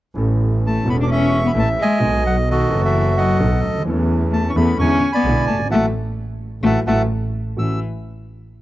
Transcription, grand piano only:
0.14 A1 A2 E3 B3 C#4 A4
0.83 E1 E2 E3 B3 C#4
0.88 A4
1.54 A1 A2 E3 B3 C#4 A4
1.99 B1 B2 F#3 B3 D#4 A4
2.68 F#1 F#2 F#3 B3 F#4 A4
3.39 B1 B2 F#3 B3 D#4 A4
3.70 C#2
3.74 D2
3.80 D#2
3.85 E2 E3 A3 C#4
3.90 A4
4.56 E2 E3 A3 C#4 A4
4.80 E2 D3 E3 G#3 B3 E4
5.26 B1 B2 D3 G#3 B3 E4
5.54 F#1
5.59 G1
5.65 G#1
5.70 E3 F#3 A3
6.64 E3 F#3 A3
6.86 E3 F#3 A3
7.57 A1 A3 C#4 F#4

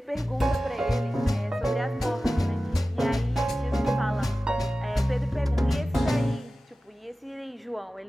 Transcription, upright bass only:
0.15 A#1
0.52 F2
0.89 A#2
1.26 G#2
1.62 B2
2.00 A2
2.24 muted upright bass stroke
2.37 F#2
2.73 F2
3.11 A#1
3.48 C#2
3.84 C2
4.21 G#1
4.58 A#1
4.95 C2
5.32 C#2
5.69 F2
6.06 A#1

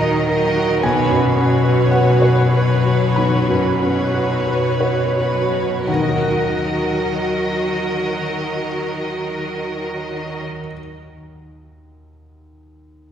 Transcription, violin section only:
Already playing: A#4 D#5
0.28 A#4 D#5
0.81 B4 C#5
1.36 B4 C#5
2.54 B4 C#5
3.81 B4 C#5
5.18 B4 C#5
5.87 A#4 D#5

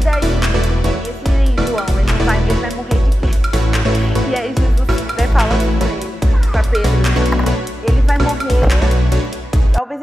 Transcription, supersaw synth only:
0.22 A3 E4 F#4 B4 D5
0.54 A3 E4 F#4 B4 D5
0.84 A3 E4 F#4 B4 C#5
1.26 A3 E4 F#4 B4 D5
1.58 A3 E4 F#4 B4 D5
1.88 A3 E4 F#4 B4 D5
2.20 A3 E4 F#4 B4 D5
2.50 A3 E4 F#4 B4 C#5
2.91 A3 E4 F#4 B4 C#5
3.23 A3 E4 F#4 B4 C#5
3.53 A3 E4 F#4 B4 C#5
3.85 A3 E4 F#4 B4 C#5
4.15 A3 E4 F#4 B4 C#5
4.57 A3 E4 F#4 B4 C#5
4.89 A3 E4 F#4 B4 C#5
5.19 A3 E4 F#4 B4 C#5
5.51 A3 E4 F#4 B4 C#5
5.81 A3 E4 F#4 B4 C#5
6.22 A3 D4 F#4 B4 C#5
6.54 A3 D4 F#4 B4 C#5
6.84 A3 D4 F#4 B4 C#5
7.16 A3 D4 F#4 B4 C#5
7.46 A3 D4 F#4 B4 C#5
7.88 A3 D4 F#4 B4 C#5
8.20 A3 D4 F#4 B4 C#5
8.50 A3 D4 F#4 B4 C#5
8.82 A3 D4 F#4 B4 C#5
9.12 A3 D4 F#4 B4 C#5
9.53 A3 D#4 G#4 B4 C#5

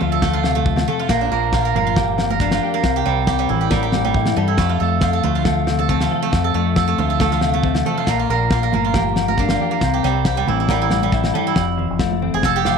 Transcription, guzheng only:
Already playing: A3 C4 A4
0.01 F4
0.12 A4
0.22 A3
0.33 F4
0.55 A3
0.88 A3
0.99 F4
1.09 A#3
1.21 D4
1.32 A#4
1.54 F4
1.65 A#4
1.76 A#3
1.87 F4
2.30 A#4
2.41 A#3
2.52 F4
2.74 A#3
2.96 G4
3.06 G3
3.27 G4
3.39 G3
3.49 E4
3.61 G4
3.71 G3
3.83 G4
4.04 G3
4.36 G3
4.48 E4
4.58 A3
4.69 F4
4.80 A4
5.02 F4
5.13 A4
5.23 A3
5.35 F4
5.79 A4
5.89 A3
6.01 F4
6.22 A3
6.44 A4
6.54 A3
6.76 A4
6.88 A3
6.98 F4
7.10 A4
7.21 A3
7.32 F4
7.54 A3
7.86 A3
7.97 F4
8.08 A#3
8.19 F4
8.30 A#4
8.52 F4
8.63 A#4
8.74 A#3
8.85 F4
9.28 A#4
9.39 A#3
9.50 F4
9.71 A#3
9.94 G4
10.04 G3
10.26 G4
10.37 G3
10.48 E4
10.60 E4
10.70 G3
10.82 E4
11.03 G3
11.35 G3
11.47 E4
12.34 G#4
12.45 A4
12.56 G4
12.66 F4

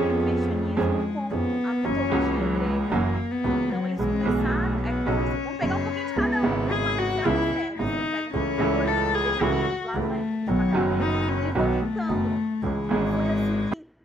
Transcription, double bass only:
Already playing: F2
0.77 F2
1.30 F2
1.85 F#1
2.11 C#2
2.90 F#1
3.45 C#2
3.98 B1
4.25 B1
5.06 B1
5.62 F#1
6.17 C#2
6.44 G#1
7.26 C#2
7.80 G#1
8.34 C#2
8.60 C#2
9.40 C#2
9.94 C#2
10.47 B1
10.74 F#1
11.55 B1
12.08 F#1
12.63 C#2
12.90 G#1

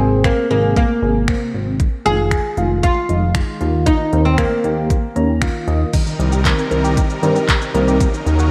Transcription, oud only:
Already playing: C4
0.25 A#3
0.51 A#3
0.77 A#3
2.06 G#4
2.83 F4
3.86 D#4
4.25 C4
4.38 A#3

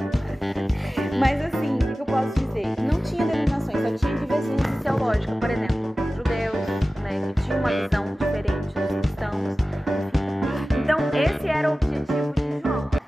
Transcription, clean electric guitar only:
0.01 D4 F#4 B4 D5
0.15 muted clean electric guitar stroke
0.29 muted clean electric guitar stroke
0.57 muted clean electric guitar stroke
0.84 muted clean electric guitar stroke
0.97 D4 F#4 B4 D5
1.11 muted clean electric guitar stroke
1.26 muted clean electric guitar stroke
1.40 muted clean electric guitar stroke
1.53 B3 E4 G4 C#5
1.67 muted clean electric guitar stroke
1.80 B3 E4 G4 C#5
1.94 muted clean electric guitar stroke
2.08 B3 E4 G4 C#5
2.22 B3 E4 G4 C#5
2.36 muted clean electric guitar stroke
2.49 muted clean electric guitar stroke
2.77 muted clean electric guitar stroke
3.05 muted clean electric guitar stroke
3.19 B3 E4 G4 C#5
3.33 muted clean electric guitar stroke
3.47 muted clean electric guitar stroke
3.60 muted clean electric guitar stroke
3.74 B3 E4 G4 C#5
3.88 muted clean electric guitar stroke
4.03 B3 E4 G4 C#5
4.16 muted clean electric guitar stroke
4.29 B3 E4 G4 C#5
4.44 B3 E4 G4 C#5
4.58 muted clean electric guitar stroke
4.73 muted clean electric guitar stroke
5.00 muted clean electric guitar stroke
5.28 muted clean electric guitar stroke
5.42 B3 E4 G4 C#5
5.56 muted clean electric guitar stroke
5.70 muted clean electric guitar stroke
5.84 muted clean electric guitar stroke
5.97 B3 E4 G4 C#5
6.12 muted clean electric guitar stroke
6.25 D4 F#4 B4 D5
6.39 muted clean electric guitar stroke
6.53 D4 F#4 B4 D5
6.68 D4 F#4 B4 D5
6.82 muted clean electric guitar stroke
6.95 muted clean electric guitar stroke
7.23 muted clean electric guitar stroke
7.37 muted clean electric guitar stroke
7.50 D4 F#4 B4 D5
7.65 D4 F#4 B4 D5
7.78 muted clean electric guitar stroke
7.93 muted clean electric guitar stroke
8.06 muted clean electric guitar stroke
8.21 D4 F#4 B4 D5
8.35 muted clean electric guitar stroke
8.48 D4 F#4 B4 D5
8.62 muted clean electric guitar stroke
8.76 D4 F#4 B4 D5
8.90 D4 F#4 B4 D5
9.03 muted clean electric guitar stroke
9.17 muted clean electric guitar stroke
9.45 muted clean electric guitar stroke
9.73 muted clean electric guitar stroke
9.87 D4 F#4 B4 D5
10.01 muted clean electric guitar stroke
10.14 muted clean electric guitar stroke
10.28 muted clean electric guitar stroke
10.42 D4 F#4 B4 D5
10.56 muted clean electric guitar stroke
10.70 C4 F#4 A4 D5
10.84 muted clean electric guitar stroke
10.98 C4 F#4 A4 D5
11.11 C4 F#4 A4 D5
11.26 muted clean electric guitar stroke
11.39 muted clean electric guitar stroke
11.68 muted clean electric guitar stroke
11.96 muted clean electric guitar stroke
12.09 C4 F#4 A4 D5
12.23 muted clean electric guitar stroke
12.37 muted clean electric guitar stroke
12.51 muted clean electric guitar stroke
12.64 C4 F#4 A4 D5
12.79 muted clean electric guitar stroke
12.92 C4 F#4 A4 D5

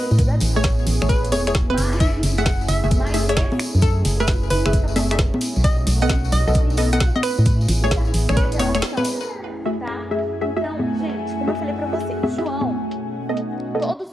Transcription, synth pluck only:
Already playing: B4
0.56 C#5
1.09 B4
1.32 C#5
1.47 C#5
1.70 B4
2.00 E5
2.38 F#5
2.46 F#5
2.68 E5
3.29 C#5
3.37 C#5
3.82 A4
4.20 B4
4.50 B4
4.66 B4
5.64 D#5
6.02 F#5
6.09 F#5
6.32 D#5
6.93 F#5
7.01 F#5
7.16 D#5
7.23 B4
7.84 C#5
8.37 B4
8.60 C#5
8.75 C#5
8.97 B4

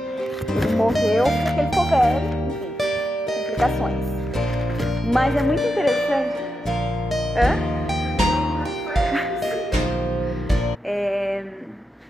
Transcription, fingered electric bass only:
0.48 G2
1.26 D#2
1.72 D#2
2.03 D#2
3.57 C2
4.35 A#1
4.81 A#1
5.13 A#1
6.65 A#1
7.42 D#2
7.89 D#2
8.19 D#2
9.73 B1
10.50 A#1

